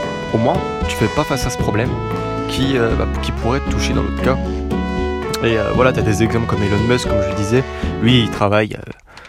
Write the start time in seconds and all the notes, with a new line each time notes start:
Already playing: E2 B4
0.02 B2 D3 G#3 B3 E4, high bongo, high conga, long guiro
0.28 G#3 B3 D4 E4, high bongo, high conga
0.54 B2 D3 G#3 B3 E4 A4, high bongo, high conga, short guiro
0.81 E2 G#3 B3 E4 B4, high bongo, high conga, short guiro
1.06 G#3, muted steel-string acoustic guitar stroke, high bongo, high conga, long guiro
1.33 B3, high bongo, high conga
1.58 A1 B2 D3 G#3 B3 E4, high bongo, high conga, short guiro
1.84 G#3 B3 E4 A4, low bongo, high conga, short guiro
2.10 E3 B3 C#4 E4, high bongo, high conga, long guiro
2.36 B3 C#4 E4 A4, high bongo, high conga
2.62 E3 B3 C#4 E4 F#4, high bongo, high conga, short guiro
2.87 C#2 B3 C#4 E4 G#4, high bongo, short guiro
3.13 E4, muted steel-string acoustic guitar stroke, high bongo, high conga, long guiro
3.41 C#4 G#4, high bongo, high conga
3.65 C#2 C#3 E3 G#3 C#4 E4, high bongo, low bongo, high conga, short guiro
3.92 G#3 C#4 E4 A4 C#5, high conga, short guiro
4.18 C#3 F#3 A3 C#4 F#4, high bongo, high conga, long guiro
4.44 A3 C#4 F#4 A4, high bongo, high conga
4.70 C#3 F#3 A3 C#4 F#4 B4, high bongo, high conga, short guiro
4.96 D2 A3 C#4 F#4, high bongo, high conga, short guiro
5.22 A3 A4, muted steel-string acoustic guitar stroke, high bongo, high conga, long guiro
5.48 D4 C#5, high bongo, high conga
5.74 E2 D3 A3 D4 F#4, high bongo, low bongo, high conga, short guiro
6.00 A3 D4 F#4, high conga, short guiro
6.25 B2 E3 G#3 B3 F#4, high bongo, high conga, long guiro
6.30 F#4
6.52 G#3 B3 F#4 B4, high bongo, high conga
6.56 B4
6.78 B2 E3 G#3 B3 F#4, high bongo, high conga, short guiro
7.04 D2 G#3 B3 D4 F#4 A4, high bongo, short guiro
7.29 muted steel-string acoustic guitar stroke, high bongo, high conga, long guiro
7.56 A3 F#4, high bongo, high conga
7.81 E2 D3 A3 C#4 F#4, high bongo, low bongo, high conga, short guiro
8.07 A3 C#4 E4 F#4 G#4, high conga, short guiro
8.33 B2 E3 G#3 B3 E4, high bongo, high conga, long guiro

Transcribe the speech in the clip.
au moins tu fais pas face à ce problème qui, euh, bah, qui pourrait te toucher dans l'autre cas. Et euh, voilà, tu as des exemples comme Elon Musk, comme je le disais. Lui, il travaille, euh,